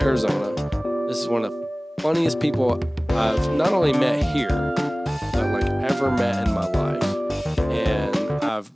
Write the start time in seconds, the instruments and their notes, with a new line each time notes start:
0.00 analog synth bass D2, tine electric piano C4 F4 A4 D5, analog synth lead C5, kick, closed hi-hat
0.17 closed hi-hat
0.29 analog synth bass D3, snare, clap
0.44 closed hi-hat
0.57 analog synth bass D2, analog synth lead D5, closed hi-hat
0.72 analog synth bass G#1, kick, closed hi-hat
0.84 tine electric piano B3 F4 G4 D5
1.98 snare
2.14 snare
2.25 tine electric piano B3 F4 G4 D5, high tom
2.41 high tom
2.54 mid tom
2.69 mid tom
2.81 floor tom
2.97 floor tom
3.09 analog synth bass D2, tine electric piano C4 F4 A4 D5, analog synth lead C5, kick, crash
3.37 analog synth bass D2, kick, closed hi-hat
3.65 analog synth lead D5, snare, clap, closed hi-hat
3.82 analog synth bass D2
3.93 analog synth bass D3, closed hi-hat
4.21 analog synth bass D2, analog synth lead F5, kick, closed hi-hat
4.38 closed hi-hat
4.49 analog synth bass D2, tine electric piano C4 F4 A4 D5, kick, closed hi-hat
4.77 analog synth bass D3, snare, clap, closed hi-hat
5.06 analog synth bass D2, analog synth lead A5, open hi-hat
5.22 analog synth bass G#1
5.33 analog synth bass G1, tine electric piano B3 F4 G4 D5, analog synth lead G5, kick, closed hi-hat
5.61 analog synth bass G1, kick, closed hi-hat
5.89 analog synth lead F5, snare, clap, closed hi-hat
6.06 analog synth bass G1
6.17 analog synth bass G2, closed hi-hat
6.33 closed hi-hat
6.46 analog synth bass F2, analog synth lead E5, kick, closed hi-hat
6.62 closed hi-hat
6.73 analog synth bass D2, tine electric piano B3 F4 G4 D5, kick, closed hi-hat
7.01 analog synth bass G2, analog synth lead D5, snare, clap, closed hi-hat
7.30 analog synth bass G1, open hi-hat
7.45 analog synth bass D#2
7.57 analog synth bass D2, tine electric piano C4 F4 A4 D5, analog synth lead C5, kick, closed hi-hat
7.86 analog synth bass D2, kick, closed hi-hat
7.97 analog synth lead B4
8.14 analog synth lead D5, snare, clap, closed hi-hat
8.30 analog synth bass D2
8.42 analog synth bass D3, closed hi-hat